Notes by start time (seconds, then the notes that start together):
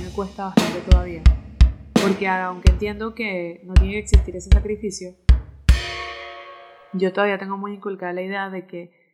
0.57 snare
0.92 kick
1.26 kick
1.61 kick
1.96 snare
2.67 kick
3.76 kick
4.14 kick
4.52 kick
5.29 kick
5.69 kick, crash